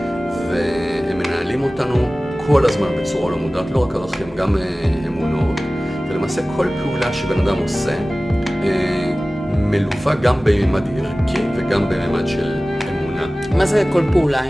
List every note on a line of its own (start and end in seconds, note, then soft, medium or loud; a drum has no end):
0.00 1.95 C3 medium
0.00 0.34 F3 medium
0.00 2.03 F3 medium
0.00 0.35 A#3 medium
0.00 0.49 A#3 medium
0.00 0.35 C4 medium
0.00 0.36 D4 medium
0.00 2.34 D4 medium
0.00 0.54 F4 medium
0.00 1.96 G4 medium
0.34 1.33 F3 medium
0.34 1.33 A#3 medium
0.34 1.33 C4 medium
0.34 1.34 D4 medium
0.34 1.34 A4 medium
0.50 2.03 A#3 medium
0.50 1.98 G4 medium
1.24 finger snap loud
1.94 4.84 D3 medium
1.94 2.32 E3 medium
1.94 2.32 A3 medium
1.94 2.33 C4 medium
1.94 2.33 D4 medium
1.94 2.33 G4 medium
1.94 2.70 A4 loud
1.94 kick loud
2.31 2.67 C4 medium
2.51 2.99 E3 medium
2.51 3.00 A3 medium
2.51 3.00 C4 medium
2.51 3.00 D4 medium
2.51 3.01 E4 medium
2.51 kick medium
2.67 5.20 C4 medium
2.67 3.39 E4 medium
2.67 5.57 G4 medium
2.67 3.40 C5 medium
2.67 finger snap loud
3.24 4.22 E3 medium
3.24 4.22 A3 medium
3.24 4.23 C4 medium
3.24 4.23 D4 medium
3.24 4.23 F#4 medium
3.40 4.93 E4 medium
3.76 kick medium
4.13 finger snap loud
4.48 kick medium
4.83 5.21 D#3 medium
4.83 8.09 F3 medium
4.83 5.21 G3 medium
4.83 5.22 A#3 medium
4.83 5.22 C4 medium
4.83 5.22 F4 medium
4.83 kick loud
5.20 5.56 A#3 medium
5.20 6.31 F4 medium
5.40 5.88 D#3 medium
5.40 5.89 G3 medium
5.40 5.89 A#3 medium
5.40 5.89 C4 medium
5.40 5.90 D#4 medium
5.40 kick medium
5.56 8.12 A#3 medium
5.56 6.28 D#4 medium
5.56 7.46 G4 medium
5.56 finger snap medium
6.12 7.11 D#3 medium
6.12 7.11 G3 medium
6.12 7.12 A#3 medium
6.12 7.12 C4 medium
6.12 7.12 F4 medium
6.29 8.46 D#4 medium
6.29 6.67 G4 loud
6.65 7.60 A#4 loud
7.02 finger snap loud
7.36 7.72 A#2 medium
7.36 8.09 D#3 medium
7.36 8.09 G#3 medium
7.36 8.10 A#3 medium
7.36 8.10 C4 medium
7.36 8.10 F4 medium
7.36 kick loud
7.59 7.73 G#4 medium
7.73 10.62 A#2 medium
7.73 8.07 G4 loud
8.09 8.44 G#3 medium
8.09 10.23 F4 medium
8.29 8.77 D#3 medium
8.29 8.78 G#3 medium
8.29 8.78 A#3 medium
8.29 8.78 C4 medium
8.29 8.79 F4 medium
8.29 kick medium
8.45 10.71 G#3 medium
8.45 9.17 C4 medium
8.45 10.71 D#4 medium
8.45 finger snap medium
9.02 10.00 D#3 medium
9.02 10.00 G#3 medium
9.02 10.01 A#3 medium
9.02 10.01 C4 medium
9.02 9.09 D#4 medium
9.11 10.05 F4 medium
9.18 11.35 C4 medium
9.54 kick medium
9.91 finger snap loud
10.26 kick medium
10.47 kick loud
10.61 13.51 C3 medium
10.61 10.99 D3 medium
10.61 11.00 G3 medium
10.61 11.00 A#3 medium
10.61 11.00 C4 medium
10.61 11.01 F4 medium
10.61 kick loud
10.99 11.34 F3 medium
10.99 12.10 F4 medium
11.18 11.67 D3 medium
11.18 11.67 G3 medium
11.18 11.67 A#3 medium
11.18 11.68 C4 medium
11.18 11.68 E5 medium
11.18 kick medium
11.35 13.60 F3 medium
11.35 12.06 A#3 medium
11.35 13.91 D4 medium
11.35 finger snap medium
11.91 12.89 D3 medium
11.91 12.90 G3 medium
11.91 12.90 A#3 medium
11.91 12.90 C4 medium
11.91 12.91 F4 medium
12.07 13.60 A#3 medium
12.07 13.55 G4 medium
12.81 finger snap loud
13.51 13.88 D3 medium
13.51 14.24 D3 medium
13.51 13.89 G3 medium
13.51 13.89 A3 medium
13.51 13.90 C4 medium
13.51 13.90 E4 medium
13.51 14.24 A4 loud
13.51 kick loud
13.88 14.24 C4 medium
14.08 14.24 D3 medium
14.08 14.24 G3 medium
14.08 14.24 A3 medium
14.08 14.24 C4 medium
14.08 14.24 E4 medium
14.08 kick medium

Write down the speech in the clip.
והם מנהלים אותנו כל הזמן בצורה לא מודעת, לא רק ערכים, גם אה, אמונות, ולמעשה כל פעולה שבן אדם עושה, אה, מלווה גם בממד ערכי וגם בממד של אמונה. מה זה כל פעולה?